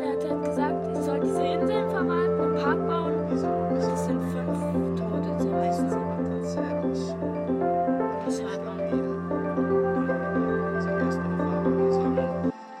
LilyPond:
<<
  \new Staff \with { instrumentName = "Marimba" } { \time 4/4 \key f \major \tempo 4 = 115 a'16 d''16 e''16 d''16 g'16 f''16 e''16 a'16 d''16 g'16 c''16 f''16 c''16 e''16 d''16 a'16 | a'16 d''16 e''16 d''16 g'16 f''16 e''16 a'16 d''16 g'16 c''16 f''16 c''16 e''16 d''16 a'16 | a'16 d''16 e''16 d''16 g'16 r16 e''16 a'16 d''16 g'16 c''16 f''16 r16 e''16 d''16 a'16 | a'16 d''16 e''16 d''16 g'16 r16 e''16 a'16 d''16 g'16 c''16 f''16 r16 e''16 d''16 a'16 |
a'16 d''16 e''16 d''16 g'16 r8 a'16 d''16 g'16 c''16 g''16 r16 e''16 d''16 a'16 | a'16 d''16 e''16 d''16 g'16 r8 a'16 d''16 g'16 c''16 g''16 r16 e''16 d''16 a'16 | }
  \new Staff \with { instrumentName = "Alto flute" } { \time 4/4 \key f \major a'1~ | a'2.~ a'8. r16 | r1 | r1 |
g'1~ | g'2.~ g'8. r16 | }
  \new Staff \with { instrumentName = "Grand piano" } { \time 4/4 \key f \major r8 d'16 r16 c'16 r8 d'16 r16 c'16 f'16 r16 c'16 a'16 r16 c'16 | r8 d'16 r16 c'16 r8 d'16 r16 c'16 f'16 r16 c'16 a'16 r16 c'16 | r8 d'16 r16 c'16 r8 d'16 r16 c'16 f'16 r16 c'16 a'16 r16 c'16 | r8 d'16 r16 c'16 r8 d'16 r16 c'16 f'16 r16 c'16 a'16 r16 c'16 |
r4 c'16 r8 d'16 r16 c'16 g'16 r16 c'16 c''16 r16 c'16 | r4 c'16 r8 d'16 r16 c'16 g'16 r16 c'16 c''16 r16 c'16 | }
  \new Staff \with { instrumentName = "Double bass" } { \clef bass \time 4/4 \key f \major f,1~ | f,1~ | f,1~ | f,1 |
f,1~ | f,1 | }
>>